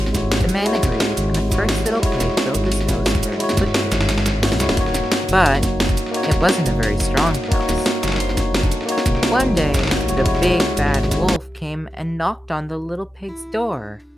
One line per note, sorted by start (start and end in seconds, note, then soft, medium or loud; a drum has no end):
0.00 0.48 G#1 medium
0.00 0.10 G#3 loud
0.00 0.12 E4 medium
0.00 0.13 F#4 medium
0.00 0.14 C#5 loud
0.06 snare soft
0.12 0.62 G#3 medium
0.12 0.64 E4 medium
0.12 0.65 F#4 medium
0.12 kick medium
0.12 snare soft
0.12 closed hi-hat medium
0.12 ride medium
0.12 shaker medium
0.18 0.66 C#5 medium
0.32 snare loud
0.32 closed hi-hat medium
0.32 ride medium
0.41 kick loud
0.41 snare soft
0.41 shaker soft
0.49 closed hi-hat medium
0.49 ride medium
0.49 shaker medium
0.58 snare soft
0.63 1.47 G#3 loud
0.63 1.49 E4 medium
0.63 1.50 F#4 medium
0.63 closed hi-hat medium
0.63 ride medium
0.69 1.51 C#5 loud
0.75 snare medium
0.83 0.91 E1 loud
0.83 kick loud
0.83 snare soft
0.83 closed hi-hat medium
0.83 ride medium
0.83 shaker medium
0.92 snare soft
1.00 snare loud
1.00 closed hi-hat loud
1.00 ride medium
1.17 1.85 G#1 medium
1.17 closed hi-hat medium
1.17 open hi-hat medium
1.17 ride medium
1.17 shaker medium
1.34 snare soft
1.34 closed hi-hat medium
1.34 ride medium
1.49 1.99 G#3 medium
1.49 2.01 E4 medium
1.49 2.02 F#4 medium
1.49 kick medium
1.49 snare soft
1.49 closed hi-hat medium
1.49 ride medium
1.49 shaker medium
1.55 2.03 C#5 medium
1.69 snare loud
1.69 closed hi-hat loud
1.69 closed hi-hat medium
1.69 ride medium
1.78 snare medium
1.78 shaker soft
1.86 closed hi-hat medium
1.86 ride medium
1.86 shaker medium
1.95 snare soft
2.00 2.85 G#3 loud
2.00 2.86 E4 medium
2.00 kick loud
2.00 closed hi-hat medium
2.00 ride medium
2.04 2.87 F#4 medium
2.04 2.88 C#5 loud
2.12 snare medium
2.20 2.28 E1 loud
2.20 snare soft
2.20 closed hi-hat medium
2.20 ride medium
2.20 shaker medium
2.30 snare soft
2.37 snare loud
2.37 closed hi-hat loud
2.37 ride medium
2.54 3.22 G#1 medium
2.54 closed hi-hat medium
2.54 ride medium
2.54 shaker medium
2.64 snare soft
2.72 closed hi-hat loud
2.72 closed hi-hat medium
2.72 ride medium
2.81 snare soft
2.86 3.36 G#3 medium
2.86 3.38 E4 medium
2.86 3.39 F#4 medium
2.86 kick medium
2.86 snare soft
2.86 closed hi-hat medium
2.86 ride medium
2.86 shaker medium
2.92 3.40 C#5 medium
3.06 snare loud
3.06 closed hi-hat loud
3.06 closed hi-hat medium
3.06 ride medium
3.15 kick loud
3.15 snare soft
3.15 shaker soft
3.23 closed hi-hat medium
3.23 ride medium
3.23 shaker medium
3.32 snare soft
3.38 4.23 G#3 loud
3.38 4.24 E4 medium
3.38 4.25 F#4 medium
3.38 closed hi-hat loud
3.38 closed hi-hat medium
3.38 ride medium
3.44 4.26 C#5 loud
3.49 snare soft
3.49 snare medium
3.49 shaker soft
3.57 3.65 E1 loud
3.57 kick loud
3.57 snare soft
3.57 closed hi-hat medium
3.57 ride medium
3.57 shaker medium
3.66 snare soft
3.74 snare loud
3.74 closed hi-hat medium
3.74 closed hi-hat loud
3.74 ride medium
3.92 4.54 G#1 medium
3.92 snare loud
3.92 closed hi-hat medium
3.92 open hi-hat medium
3.92 ride medium
3.92 shaker medium
4.01 snare loud
4.01 closed hi-hat medium
4.09 snare loud
4.09 snare soft
4.09 closed hi-hat loud
4.09 closed hi-hat medium
4.09 ride medium
4.18 snare loud
4.18 closed hi-hat medium
4.26 snare loud
4.26 closed hi-hat medium
4.26 ride medium
4.26 shaker medium
4.35 snare soft
4.42 4.58 G#3 medium
4.42 4.58 E4 medium
4.42 4.59 F#4 medium
4.42 4.59 C#5 medium
4.42 snare loud
4.42 closed hi-hat loud
4.42 ride medium
4.52 4.62 B1 medium
4.52 snare medium
4.52 shaker soft
4.59 4.68 C#2 medium
4.59 4.75 G#3 medium
4.59 4.75 E4 medium
4.59 4.76 F#4 medium
4.59 4.76 C#5 medium
4.59 snare loud
4.59 closed hi-hat medium
4.59 ride medium
4.59 shaker medium
4.69 4.93 D#1 medium
4.69 snare loud
4.69 closed hi-hat medium
4.75 5.59 A#3 loud
4.75 5.61 D#4 medium
4.75 5.62 F#4 medium
4.75 kick loud
4.75 closed hi-hat loud
4.75 closed hi-hat medium
4.75 ride medium
4.81 5.63 C#5 loud
4.86 snare medium
4.94 5.03 D#1 loud
4.94 snare medium
4.94 closed hi-hat medium
4.94 ride medium
4.94 shaker medium
5.04 snare soft
5.12 snare loud
5.12 closed hi-hat loud
5.12 closed hi-hat medium
5.12 ride medium
5.29 5.96 F#1 medium
5.29 closed hi-hat medium
5.29 ride medium
5.29 shaker medium
5.38 snare soft
5.46 closed hi-hat loud
5.46 closed hi-hat medium
5.46 ride medium
5.55 snare soft
5.60 6.10 A#3 medium
5.60 6.12 D#4 medium
5.60 6.13 F#4 medium
5.60 kick medium
5.60 snare soft
5.60 closed hi-hat medium
5.60 ride medium
5.60 shaker medium
5.66 6.14 C#5 medium
5.80 snare loud
5.80 closed hi-hat loud
5.80 closed hi-hat medium
5.80 ride medium
5.89 kick loud
5.89 snare soft
5.89 shaker soft
5.97 closed hi-hat medium
5.97 ride medium
5.97 shaker medium
6.06 snare soft
6.11 6.96 A#3 loud
6.11 6.98 D#4 loud
6.11 6.99 F#4 medium
6.11 closed hi-hat medium
6.11 ride medium
6.17 7.00 C#5 loud
6.23 snare medium
6.31 6.40 D#1 loud
6.31 kick loud
6.31 snare medium
6.31 closed hi-hat medium
6.31 ride soft
6.31 shaker medium
6.41 snare soft
6.49 snare loud
6.49 closed hi-hat medium
6.49 closed hi-hat loud
6.49 ride medium
6.66 7.33 F#1 medium
6.66 closed hi-hat medium
6.66 open hi-hat medium
6.66 ride medium
6.66 shaker medium
6.83 snare soft
6.83 closed hi-hat medium
6.83 ride medium
6.97 7.47 A#3 medium
6.97 7.49 D#4 medium
6.97 7.50 F#4 medium
6.97 kick medium
6.97 snare soft
6.97 closed hi-hat medium
6.97 ride medium
6.97 shaker medium
7.03 7.51 C#5 medium
7.17 snare loud
7.17 closed hi-hat loud
7.17 closed hi-hat medium
7.17 ride medium
7.26 snare medium
7.26 shaker soft
7.34 closed hi-hat medium
7.34 ride soft
7.34 shaker medium
7.44 snare soft
7.48 8.33 A#3 loud
7.48 8.35 D#4 medium
7.48 8.36 F#4 loud
7.48 kick loud
7.48 closed hi-hat medium
7.48 ride medium
7.54 8.37 C#5 loud
7.61 snare medium
7.69 7.77 D#1 loud
7.69 snare soft
7.69 closed hi-hat medium
7.69 ride medium
7.69 shaker medium
7.78 snare soft
7.86 snare loud
7.86 closed hi-hat medium
7.86 ride medium
8.03 8.70 F#1 medium
8.03 snare medium
8.03 closed hi-hat medium
8.03 ride medium
8.03 shaker medium
8.08 snare medium
8.08 closed hi-hat medium
8.12 snare medium
8.12 closed hi-hat medium
8.16 snare medium
8.16 closed hi-hat medium
8.20 closed hi-hat medium
8.20 ride medium
8.29 snare soft
8.34 8.85 A#3 medium
8.34 8.86 D#4 medium
8.34 kick medium
8.34 snare soft
8.34 closed hi-hat medium
8.34 ride medium
8.34 shaker medium
8.38 8.87 F#4 medium
8.38 8.88 C#5 medium
8.54 snare loud
8.54 closed hi-hat medium
8.54 ride medium
8.63 kick loud
8.63 snare soft
8.63 shaker soft
8.71 closed hi-hat medium
8.71 ride medium
8.71 shaker medium
8.81 snare soft
8.86 9.71 A#3 loud
8.86 9.72 D#4 loud
8.86 9.73 F#4 medium
8.86 closed hi-hat medium
8.86 ride medium
8.92 9.74 C#5 loud
8.98 snare soft
8.98 snare medium
9.06 9.14 D#1 loud
9.06 kick loud
9.06 snare soft
9.06 closed hi-hat medium
9.06 ride medium
9.06 shaker medium
9.15 snare soft
9.23 snare loud
9.23 closed hi-hat medium
9.23 closed hi-hat loud
9.23 ride medium
9.40 10.02 F#1 medium
9.40 closed hi-hat medium
9.40 open hi-hat medium
9.40 ride medium
9.40 shaker medium
9.57 snare soft
9.57 closed hi-hat medium
9.57 ride medium
9.74 kick medium
9.74 snare medium
9.74 closed hi-hat medium
9.74 ride medium
9.74 shaker medium
9.79 snare medium
9.79 closed hi-hat medium
9.83 snare medium
9.83 closed hi-hat medium
9.87 10.06 A#3 medium
9.87 10.07 D#4 medium
9.87 snare medium
9.87 closed hi-hat medium
9.91 10.07 F#4 medium
9.91 10.08 C#5 medium
9.91 snare loud
9.91 closed hi-hat medium
9.91 ride medium
10.00 10.10 A#1 medium
10.00 snare medium
10.00 shaker soft
10.07 10.17 E1 medium
10.07 10.21 G#3 medium
10.07 10.24 E4 medium
10.07 10.24 F#4 medium
10.07 10.25 C#5 medium
10.07 closed hi-hat medium
10.07 ride medium
10.07 shaker medium
10.18 10.42 E1 medium
10.18 snare soft
10.23 11.07 G#3 loud
10.23 11.09 E4 loud
10.23 11.10 F#4 medium
10.23 kick loud
10.23 closed hi-hat medium
10.23 ride medium
10.29 11.11 C#5 loud
10.35 snare medium
10.43 10.51 E1 loud
10.43 snare soft
10.43 closed hi-hat medium
10.43 ride medium
10.43 shaker medium
10.52 snare soft
10.60 snare loud
10.60 closed hi-hat medium
10.60 ride medium
10.77 11.36 G#1 medium
10.77 closed hi-hat medium
10.77 ride medium
10.77 shaker medium
10.86 snare soft
10.94 closed hi-hat medium
10.94 ride medium
11.03 snare soft
11.08 11.36 G#3 medium
11.08 11.36 E4 medium
11.08 kick medium
11.08 snare soft
11.08 closed hi-hat medium
11.08 ride medium
11.08 shaker medium
11.13 11.36 F#4 medium
11.13 11.36 C#5 medium
11.29 snare loud
11.29 closed hi-hat medium
11.29 ride medium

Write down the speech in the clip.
The man agreed, and the first little pig built this house very quickly. But it wasn't a very strong house. One day, the big bad wolf came and knocked on the little pig's door